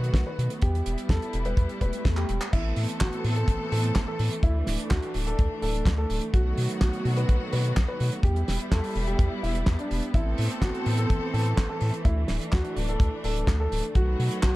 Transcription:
Already playing: analog synth bass B2, string section D#3 F#3 A3 B3 F#4, grand piano B4
0.04 closed hi-hat
0.14 analog synth bass B1, kick, snare, closed hi-hat
0.27 grand piano B4
0.39 analog synth bass B2, closed hi-hat
0.50 closed hi-hat
0.62 analog synth bass E2, string section G3 E4, grand piano G4, kick, closed hi-hat
0.75 closed hi-hat
0.86 analog synth bass E1, closed hi-hat
0.98 closed hi-hat
1.09 analog synth bass E2, grand piano A4, kick, snare, closed hi-hat
1.22 closed hi-hat
1.33 analog synth bass E1, closed hi-hat
1.45 grand piano B4, closed hi-hat
1.57 analog synth bass E2, kick, closed hi-hat, swell
1.69 closed hi-hat
1.81 analog synth bass E1, grand piano B4, kick, closed hi-hat
1.93 closed hi-hat
2.05 analog synth bass E2, kick, snare, closed hi-hat
2.17 grand piano G4, clap, closed hi-hat
2.29 analog synth bass E1, closed hi-hat
2.41 clap, closed hi-hat
2.52 analog synth bass A1, string section E3 A3 B3 C4 A4, grand piano E4, kick, closed hi-hat, crash
2.76 analog synth bass A2, open hi-hat
2.89 closed hi-hat
3.00 analog synth bass A1, grand piano F#4, kick, snare, clap, closed hi-hat
3.13 closed hi-hat
3.24 analog synth bass A2, open hi-hat
3.36 grand piano A4, closed hi-hat
3.48 analog synth bass A1, kick, closed hi-hat
3.72 analog synth bass A2, grand piano A4, open hi-hat
3.84 closed hi-hat
3.95 analog synth bass A1, kick, snare, clap, closed hi-hat
4.08 grand piano A4
4.19 analog synth bass A2, open hi-hat
4.32 closed hi-hat
4.43 analog synth bass D2, string section D4, grand piano E4, kick, closed hi-hat
4.67 analog synth bass D1, snare, open hi-hat
4.79 closed hi-hat
4.91 analog synth bass D2, grand piano F#4, kick, snare, clap, closed hi-hat
5.03 closed hi-hat
5.14 analog synth bass D1, open hi-hat
5.27 grand piano A4, closed hi-hat
5.39 analog synth bass D2, kick, closed hi-hat
5.62 analog synth bass D1, grand piano A4, open hi-hat
5.75 closed hi-hat
5.86 analog synth bass D2, kick, snare, clap, closed hi-hat
5.98 grand piano A4
6.10 analog synth bass D1, open hi-hat
6.22 closed hi-hat
6.34 analog synth bass B1, string section D#3 F#3 B3 F#4, grand piano F#4, kick, closed hi-hat
6.58 analog synth bass B2, open hi-hat
6.69 closed hi-hat
6.81 analog synth bass B1, grand piano F#4, kick, snare, clap, closed hi-hat
6.93 closed hi-hat
7.05 analog synth bass B2, open hi-hat
7.17 grand piano B4, closed hi-hat
7.29 analog synth bass B1, kick, closed hi-hat
7.53 analog synth bass B2, grand piano B4, open hi-hat
7.65 closed hi-hat
7.76 analog synth bass B1, kick, snare, clap, closed hi-hat
7.88 grand piano B4
8.00 analog synth bass B2, open hi-hat
8.12 closed hi-hat
8.23 analog synth bass E2, string section G3 B3 E4, grand piano G4, kick, closed hi-hat
8.36 closed hi-hat
8.48 analog synth bass E1, snare, open hi-hat
8.60 closed hi-hat
8.72 analog synth bass E2, grand piano A4, kick, snare, clap, closed hi-hat
8.84 open hi-hat
8.95 analog synth bass E1, open hi-hat
9.07 grand piano G4, closed hi-hat
9.19 analog synth bass E2, kick, closed hi-hat
9.43 analog synth bass E1, grand piano E4, open hi-hat
9.55 closed hi-hat
9.66 analog synth bass E2, kick, snare, clap, closed hi-hat
9.79 grand piano D4, closed hi-hat
9.91 analog synth bass E1, open hi-hat
10.03 closed hi-hat
10.14 analog synth bass A1, string section E3 A3 C4 A4, grand piano E4, kick, closed hi-hat
10.38 analog synth bass A2, open hi-hat
10.51 closed hi-hat
10.62 analog synth bass A1, grand piano F#4, kick, snare, clap, closed hi-hat
10.74 closed hi-hat
10.86 analog synth bass A2, open hi-hat
10.97 grand piano A4, closed hi-hat
11.10 analog synth bass A1, kick, closed hi-hat
11.34 analog synth bass A2, grand piano A4, open hi-hat
11.45 closed hi-hat
11.57 analog synth bass A1, kick, snare, clap, closed hi-hat
11.70 grand piano A4
11.81 analog synth bass A2, open hi-hat
11.94 closed hi-hat
12.05 analog synth bass D2, string section D4, grand piano E4, kick, closed hi-hat
12.28 analog synth bass D1, snare, open hi-hat
12.41 closed hi-hat
12.52 analog synth bass D2, grand piano F#4, kick, snare, clap, closed hi-hat
12.65 closed hi-hat
12.77 analog synth bass D1, open hi-hat
12.88 grand piano A4, closed hi-hat
13.00 analog synth bass D2, kick, closed hi-hat
13.24 analog synth bass D1, grand piano A4, open hi-hat
13.36 closed hi-hat
13.47 analog synth bass D2, kick, snare, clap, closed hi-hat
13.60 grand piano A4
13.72 analog synth bass D1, open hi-hat
13.83 closed hi-hat
13.95 analog synth bass B1, string section D#3 F#3 B3 F#4, grand piano F#4, kick, closed hi-hat
14.19 analog synth bass B2, open hi-hat
14.31 closed hi-hat
14.43 analog synth bass B1, grand piano F#4, kick, snare, clap, closed hi-hat

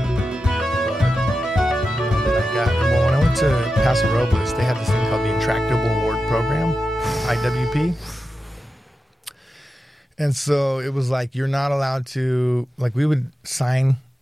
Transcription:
0.04 upright bass B1, bouzouki F#3 B3 E4
0.16 bouzouki G#2 F#3 B3 E4, bodhran
0.31 bouzouki F#3 B3 E4
0.44 upright bass E2, bouzouki G#2 E3 B3 E4, accordion B4, tin whistle B5, bodhran
0.53 bodhran
0.59 bouzouki E3 B3 E4, accordion C#5, tin whistle C#6, bodhran
0.73 bouzouki G#2 E3 B3 E4, bodhran
0.86 bouzouki E4, tin whistle D6, bodhran
0.90 bouzouki E3 B3, accordion D5
0.99 upright bass B1, bouzouki G#2 E3 B3 E4, accordion E5, tin whistle E6, bodhran
1.14 upright bass B1, bouzouki E3 B3 E4, accordion C#5, tin whistle C#6
1.27 bouzouki G#2 E3 B3 E4, accordion D5, tin whistle D6, bodhran
1.43 bouzouki E3 B3 E4, accordion E5, tin whistle E6, bodhran
1.55 upright bass D2, bouzouki A2 D3 A3 F#4, accordion F#5, tin whistle F#6, bodhran
1.63 bodhran
1.70 bouzouki D3 A3 F#4, accordion D5, bodhran
1.82 bouzouki A2 D3 A3 F#4, accordion E5, tin whistle E6, bodhran
1.97 bouzouki D3 A3 F#4, accordion D5, tin whistle D6, bodhran
2.10 upright bass A1, bouzouki A2 D3 A3 F#4, accordion D5, tin whistle D6, bodhran
2.25 upright bass A1, bouzouki D3 A3 F#4, accordion C#5, tin whistle C#6
2.37 bouzouki A2 D3 A3 F#4, accordion D5, tin whistle E6, bodhran
2.41 tin whistle D6
2.52 bouzouki D3 A3 F#4
2.66 upright bass E2, bouzouki G#2 E3 B3 E4, accordion B4, tin whistle B5, bodhran
2.73 bodhran
2.80 bouzouki E3 B3 E4, accordion C#5, tin whistle C#6, bodhran
2.93 bouzouki G#2 E3 B3 E4, tin whistle C#6, bodhran
3.07 bouzouki E3 B3 E4, accordion D5, tin whistle D6, bodhran
3.21 upright bass B1, bouzouki G#2 E3 B3 E4, accordion E5, tin whistle E6, bodhran
3.35 upright bass B1, bouzouki E3 B3 E4, accordion C#5, tin whistle C#6
3.47 bouzouki G#2 E3 B3 E4, accordion D5, tin whistle D6, bodhran
3.63 bouzouki E3 B3 E4, accordion E5, tin whistle E6, bodhran
3.71 accordion D5, tin whistle D6
3.76 upright bass A1, bouzouki A2 E3 C#4 E4, accordion C#5, tin whistle C#6, bodhran
3.84 bodhran
3.89 bouzouki E3 C#4 E4, accordion C#5, tin whistle C#6, bodhran
4.02 bouzouki A2 E3 C#4 E4, bodhran
4.18 bouzouki E3 C#4 E4, accordion B4, tin whistle B5, bodhran
4.30 upright bass E2, bouzouki A2 E3 C#4 E4, accordion A4, tin whistle B5, bodhran
4.35 tin whistle A5
4.46 upright bass E2, bouzouki E3 C#4 E4
4.59 bouzouki A2 E3 C#4 E4, bodhran
4.75 bouzouki E3 C#4 E4, bodhran
4.86 upright bass A1, bouzouki A2 E3, accordion A4, tin whistle A5, bodhran
4.91 bouzouki C#4 E4

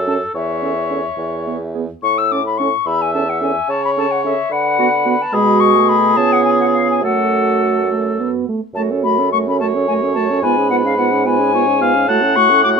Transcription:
Already playing: bassoon F#2, oboe A4
0.07 french horn C#4, clarinet A4, flute A5
0.34 bassoon E2, oboe C#5, flute E5
0.62 french horn C#4, clarinet A4
0.90 french horn C#4, clarinet A4
1.18 bassoon E2
1.47 french horn B3, clarinet G#4
1.74 french horn B3, clarinet G#4
2.02 bassoon A2, flute C#6
2.18 flute E6
2.31 french horn C#4, clarinet A4, flute D6
2.46 flute B5
2.58 french horn C#4, clarinet A4, flute C#6
2.86 bassoon E2, oboe E5, flute B5
3.01 flute G#5
3.14 french horn C#4, clarinet A4, flute A5
3.29 flute F#5
3.41 french horn C#4, clarinet A4, flute G#5
3.69 bassoon C#3, oboe C#5, flute A5
3.85 flute B5
3.97 french horn C#4, clarinet A4, flute A5
4.11 flute F#5
4.24 french horn C#4, clarinet A4, flute E5
4.51 bassoon D3, oboe B4, flute F#5
4.79 french horn B3, clarinet F#4
5.05 french horn B3, clarinet F#4
5.22 flute A5
5.33 bassoon B2, french horn G#3, clarinet F#4, oboe G#4, flute B5
5.60 flute C#6
5.75 french horn A3
5.89 flute B5
6.17 bassoon C#3, french horn B3, clarinet F4, flute A5
6.32 flute F#5
6.45 flute G#5
6.60 flute F#5
6.73 flute F5
6.90 flute G#5
7.03 bassoon F#2, french horn A3, clarinet F#4, oboe A4, flute F#5
7.90 french horn A3
8.20 french horn B3
8.48 french horn A3
8.74 bassoon F#2, french horn A3, clarinet F#4, flute A5
8.91 french horn C#4, clarinet A4
9.04 french horn A3, clarinet F#4, flute B5
9.19 french horn C#4, clarinet A4
9.32 french horn A3, clarinet F#4, flute C#6
9.47 french horn C#4, clarinet A4, flute B5
9.60 french horn A3, clarinet F#4, oboe C#5, flute A5
9.75 french horn C#4, clarinet A4
9.87 french horn A3, clarinet F#4, flute G#5
10.02 french horn C#4, clarinet A4
10.14 french horn A3, clarinet F#4, flute A5
10.30 french horn C#4, clarinet A4
10.42 bassoon G#2, french horn B3, clarinet F4, oboe B4, flute G#5
10.57 french horn C#4, clarinet G#4
10.70 french horn B3, clarinet F4, flute F#5
10.84 french horn C#4, clarinet G#4, flute F5
10.97 french horn B3, clarinet F4, flute F#5
11.11 french horn C#4, clarinet G#4
11.25 french horn B3, clarinet F4, oboe B4, flute G#5
11.39 french horn C#4, clarinet G#4
11.54 french horn B3, clarinet F4, oboe C#5
11.67 french horn C#4, clarinet G#4
11.81 french horn B3, clarinet F4, oboe F5
11.95 french horn C#4, clarinet G#4
12.08 bassoon A2, french horn A3, clarinet F#4, oboe F#5, flute A5
12.22 french horn C#4, clarinet A4
12.36 french horn A3, clarinet F#4, flute C#6
12.50 french horn C#4, clarinet A4
12.63 french horn A3, clarinet F#4, flute D6

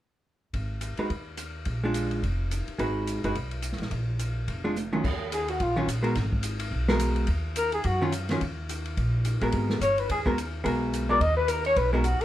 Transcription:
0.53 upright bass G#1, kick, ride
0.81 hi-hat pedal, ride
0.97 hollow-body jazz guitar G#3 D#4 F#4 B4, muted upright bass stroke, ride
1.10 upright bass D#2, kick, ride
1.37 hi-hat pedal, ride
1.65 upright bass A#1, kick, ride
1.84 hollow-body jazz guitar G#3 D4 F4
1.94 hi-hat pedal, ride
2.11 ride
2.23 upright bass F1, kick, ride
2.51 hi-hat pedal, ride
2.67 muted upright bass stroke, ride
2.78 upright bass G#1, hollow-body jazz guitar G#3 D#4 F#4 B4, kick, ride
3.07 hi-hat pedal, ride
3.23 upright bass F#1, hollow-body jazz guitar G#3 D#4 F#4 B4, ride
3.35 upright bass B1, kick, ride
3.51 ride
3.62 hi-hat pedal, ride
3.72 snare
3.78 upright bass A1, snare, ride
3.91 upright bass A#1, kick, ride
4.19 hi-hat pedal, ride
4.48 upright bass F1, kick, ride
4.64 hollow-body jazz guitar G#3 D4 F4
4.76 hi-hat pedal, high tom
4.93 hollow-body jazz guitar D#3 F#3 C#4 F4, high tom
5.03 upright bass D#2, kick, crash
5.32 alto saxophone G#4, trumpet G#4, hi-hat pedal, ride
5.48 alto saxophone F#4, trumpet F#4, ride
5.60 upright bass A#1, alto saxophone F4, trumpet F4, kick, ride
5.76 hollow-body jazz guitar D#3 F#3 C#4 F4
5.87 upright bass A#1, hi-hat pedal, ride
6.03 hollow-body jazz guitar G#3 B3 F#4 A#4, ride
6.15 upright bass G#1, kick, snare, ride
6.32 kick
6.43 hi-hat pedal, ride
6.60 ride
6.71 upright bass B1, kick
6.88 hollow-body jazz guitar G#3 B3 F#4 A#4, snare
7.00 hi-hat pedal, ride
7.16 ride
7.27 upright bass D#2, kick, ride
7.56 trumpet A#4, alto saxophone A#4, hi-hat pedal, ride
7.72 trumpet G#4, alto saxophone G#4, ride
7.84 upright bass F#2, trumpet F#4, alto saxophone F#4, kick, ride
8.01 hollow-body jazz guitar D#3 F#3 C#4 F4
8.12 hi-hat pedal, ride
8.29 hollow-body jazz guitar D#3 F#3 C#4 F4, snare, ride
8.41 upright bass D#2, kick, ride
8.69 hi-hat pedal, ride
8.86 ride
8.97 upright bass A#1, kick, ride
9.25 hi-hat pedal, ride
9.41 upright bass A1, hollow-body jazz guitar G#3 B3 F#4 A#4, ride
9.52 upright bass G#1, kick, ride
9.70 snare
9.80 upright bass G1, trumpet C#5, alto saxophone C#5, hi-hat pedal, ride
9.98 trumpet B4, alto saxophone B4, ride
10.09 upright bass D#2, alto saxophone G#4, trumpet G#4, kick, ride
10.26 hollow-body jazz guitar G#3 B3 F#4 A#4, kick
10.38 hi-hat pedal, ride
10.64 upright bass B1, hollow-body jazz guitar G#3 B3 F#4 A#4, kick, ride
10.94 hi-hat pedal, ride
11.09 hollow-body jazz guitar G#3 B3 F#4 A#4, alto saxophone D5, trumpet D5
11.20 upright bass D#2, alto saxophone D#5, trumpet D#5, kick, ride
11.36 alto saxophone B4, trumpet B4
11.47 alto saxophone A#4, trumpet A#4, hi-hat pedal, ride
11.65 alto saxophone C#5, trumpet C#5, ride
11.76 upright bass B1, trumpet B4, alto saxophone B4, kick, ride
11.93 hollow-body jazz guitar G#3 B3 F#4 A#4, trumpet D#4, alto saxophone D#4
12.04 trumpet F#4, alto saxophone F#4, hi-hat pedal, ride
12.21 trumpet A#4, alto saxophone A#4, ride

